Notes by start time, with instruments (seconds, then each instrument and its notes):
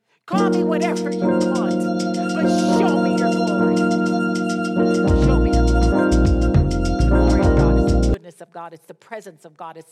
0.33 tine electric piano F#3 A#3 D#4
0.38 tine electric piano F4 A#4, synth texture F5, shaker
0.53 shaker
0.82 shaker
0.96 shaker
1.12 shaker
1.21 tine electric piano F#3 A#3 D#4
1.27 tine electric piano F4 C5
1.41 shaker
1.55 shaker
1.71 shaker
2.00 shaker
2.14 shaker
2.29 shaker
2.41 tine electric piano F#3 A#3 D#4 F4 C5
2.58 shaker
2.69 tine electric piano F#3 A#3 D#4, shaker
2.74 tine electric piano F4 A#4
2.88 shaker
3.18 shaker
3.32 shaker
3.47 shaker
3.59 tine electric piano F#3 A#3 D#4 F4 A#4
3.77 shaker
3.91 shaker
4.06 shaker
4.35 shaker
4.49 shaker
4.65 shaker
4.76 tine electric piano F#3 A#3 D#4 F4 A#4
4.94 shaker
5.03 tine electric piano G3 C4 D#4
5.08 analog synth bass A#1, tine electric piano F4 A#4, kick, shaker
5.22 high conga, shaker
5.52 analog synth bass A#1, shaker
5.67 shaker
5.81 low conga, shaker
5.92 tine electric piano G3 C4 D#4
5.97 tine electric piano F4 C5
6.11 analog synth bass A#1, shaker
6.25 kick, shaker
6.41 shaker
6.54 analog synth bass F1, kick, high conga
6.71 shaker
6.85 shaker
6.99 analog synth bass A#1, high conga, shaker
7.11 tine electric piano G3 C4 D#4 F4 C5
7.27 low conga, shaker
7.39 analog synth bass A#1, tine electric piano G3 C4 D#4, kick
7.44 tine electric piano F4 A#4, shaker
7.57 high conga, shaker
7.87 analog synth bass A#1, kick, shaker
8.03 shaker